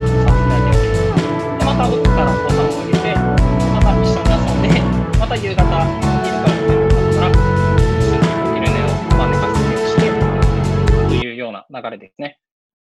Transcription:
0.00 0.73 B1 medium
0.00 0.89 E3 medium
0.00 0.89 C#4 medium
0.00 0.90 D4 medium
0.00 0.31 A4 loud
0.00 0.90 A4 medium
0.00 5.10 B4 medium
0.00 5.10 E5 medium
0.00 2.01 A5 medium
0.00 5.10 D6 medium
0.06 closed hi-hat medium
0.06 cabasa medium
0.28 0.73 B4 loud
0.28 kick loud
0.28 closed hi-hat medium
0.28 cabasa soft
0.50 closed hi-hat soft
0.73 0.95 A1 medium
0.73 1.19 A4 loud
0.73 kick medium
0.73 closed hi-hat loud
0.73 cabasa medium
0.93 1.08 F#1 medium
0.93 1.99 E3 medium
0.93 2.00 C#4 medium
0.93 2.00 D4 medium
0.93 2.01 A4 medium
0.93 closed hi-hat medium
0.93 cabasa medium
1.17 1.83 E4 medium
1.17 snare loud
1.17 closed hi-hat medium
1.17 cabasa soft
1.39 closed hi-hat soft
1.60 1.88 B1 medium
1.60 closed hi-hat loud
1.60 cabasa medium
1.83 closed hi-hat medium
1.83 cabasa soft
2.03 2.32 B1 loud
2.03 4.42 E3 medium
2.03 4.42 C#4 medium
2.03 4.43 D4 medium
2.03 4.43 A4 medium
2.03 2.46 B4 loud
2.03 5.11 B5 medium
2.03 kick loud
2.03 closed hi-hat medium
2.03 cabasa soft
2.27 closed hi-hat soft
2.49 2.63 F#1 loud
2.49 2.67 A4 loud
2.49 closed hi-hat loud
2.49 cabasa medium
2.70 closed hi-hat medium
2.70 cabasa medium
2.93 3.40 F#4 loud
2.93 snare loud
2.93 closed hi-hat medium
2.93 cabasa soft
3.15 4.12 B1 medium
3.15 closed hi-hat soft
3.38 4.71 E4 loud
3.38 kick loud
3.38 closed hi-hat loud
3.38 cabasa medium
3.60 closed hi-hat medium
3.60 cabasa medium
3.81 kick loud
3.81 closed hi-hat medium
3.81 cabasa soft
4.04 closed hi-hat medium
4.25 5.00 B1 medium
4.25 kick medium
4.25 closed hi-hat loud
4.25 cabasa medium
4.47 5.11 E3 medium
4.47 5.11 C#4 medium
4.47 5.11 D4 medium
4.47 5.12 A4 medium
4.47 closed hi-hat medium
4.47 cabasa medium
4.70 snare loud
4.70 closed hi-hat medium
4.70 cabasa soft
4.92 closed hi-hat soft
5.13 11.22 A3 medium
5.13 11.22 F#5 medium
5.13 8.63 G#5 medium
5.13 11.22 E6 medium
5.13 kick medium
5.13 closed hi-hat loud
5.13 cabasa medium
5.36 closed hi-hat medium
5.36 cabasa medium
5.57 5.86 F#1 loud
5.57 7.95 F#3 medium
5.57 7.95 A3 medium
5.57 7.96 E4 medium
5.57 6.00 E4 loud
5.57 7.96 A4 medium
5.57 kick loud
5.57 closed hi-hat medium
5.57 cabasa soft
5.80 closed hi-hat soft
6.02 6.16 C#2 medium
6.02 6.47 F#4 loud
6.02 closed hi-hat medium
6.02 cabasa medium
6.24 closed hi-hat medium
6.24 cabasa medium
6.46 7.35 A4 loud
6.46 snare loud
6.46 closed hi-hat medium
6.46 cabasa soft
6.68 7.78 F#1 medium
6.68 closed hi-hat soft
6.90 kick loud
6.90 closed hi-hat loud
6.90 cabasa medium
7.12 closed hi-hat medium
7.12 cabasa medium
7.33 7.79 B4 loud
7.33 kick loud
7.33 closed hi-hat medium
7.33 cabasa soft
7.56 closed hi-hat soft
7.78 8.02 E1 medium
7.78 8.24 A4 loud
7.78 kick medium
7.78 closed hi-hat medium
7.78 cabasa medium
7.99 8.14 C#2 medium
7.99 9.05 F#3 medium
7.99 9.05 A3 medium
7.99 9.06 E4 medium
7.99 9.06 G#4 medium
7.99 closed hi-hat medium
7.99 cabasa medium
8.22 8.89 E4 medium
8.22 snare loud
8.22 closed hi-hat medium
8.22 cabasa soft
8.45 closed hi-hat soft
8.66 8.94 F#1 medium
8.66 closed hi-hat medium
8.66 cabasa medium
8.88 closed hi-hat medium
8.88 cabasa medium
9.09 9.38 F#1 loud
9.09 11.22 F#3 medium
9.09 11.22 A3 medium
9.09 11.22 E4 medium
9.09 11.22 A4 medium
9.09 9.56 B4 loud
9.09 kick loud
9.09 closed hi-hat medium
9.09 cabasa soft
9.33 closed hi-hat soft
9.54 9.69 C#2 medium
9.54 10.86 A4 loud
9.54 closed hi-hat loud
9.54 cabasa medium
9.76 closed hi-hat medium
9.76 cabasa soft
9.98 snare loud
9.98 closed hi-hat medium
9.98 cabasa soft
10.21 11.18 F#1 medium
10.21 closed hi-hat soft
10.43 kick loud
10.43 closed hi-hat loud
10.43 cabasa medium
10.64 closed hi-hat medium
10.64 cabasa medium
10.87 11.03 A4 medium
10.87 kick loud
10.87 closed hi-hat medium
10.87 cabasa soft
11.09 closed hi-hat soft

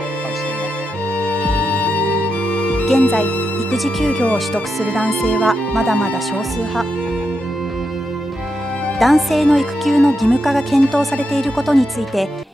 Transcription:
0.00 0.91 D3 medium
0.00 0.96 E4 medium
0.00 0.95 C5 medium
0.00 0.95 A5 medium
0.95 4.60 G2 medium
0.95 1.88 D4 medium
0.95 1.42 A#4 medium
0.95 2.30 A#5 loud
1.41 1.87 A4 medium
1.86 2.32 G4 medium
1.86 3.71 A#4 medium
2.33 3.73 F4 medium
2.33 2.82 D6 medium
2.80 3.73 E6 medium
3.72 4.19 E4 medium
3.72 4.65 A#4 medium
3.72 4.67 D6 medium
4.18 4.63 D4 medium
4.64 6.50 C3 medium
4.64 5.12 E4 medium
4.64 5.58 A4 medium
4.64 5.59 C6 medium
5.10 5.57 F4 medium
5.57 6.50 G4 medium
5.57 6.05 G4 medium
5.57 6.49 A#5 medium
6.04 6.51 E4 medium
6.49 8.36 F2 medium
6.49 7.41 F4 medium
6.49 6.96 A4 medium
6.49 7.41 A5 medium
6.95 7.42 A#4 medium
7.42 8.34 F4 medium
7.42 8.34 C5 soft
8.35 10.18 G2 medium
8.35 8.83 E4 medium
8.35 9.30 C5 soft
8.35 9.30 G5 medium
8.82 9.30 D4 medium
9.28 10.24 E4 medium
9.28 10.21 A#4 soft
9.28 9.52 A5 medium
9.51 9.74 C6 medium
9.75 10.23 A#5 medium
10.21 12.18 A2 soft
10.21 10.71 F4 soft
10.21 12.18 A4 soft
10.21 11.70 A5 medium
10.69 11.20 D4 soft
11.19 12.22 E4 soft
11.68 11.96 E5 medium
11.95 12.21 C#5 soft
12.21 12.43 D3 soft
12.21 12.43 F4 soft
12.21 12.43 A4 soft
12.21 12.43 D5 medium

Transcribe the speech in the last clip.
感じています。現在、育児休業を取得する男性はまだまだ少数派。男性の育休の義務化が検討されていることについて、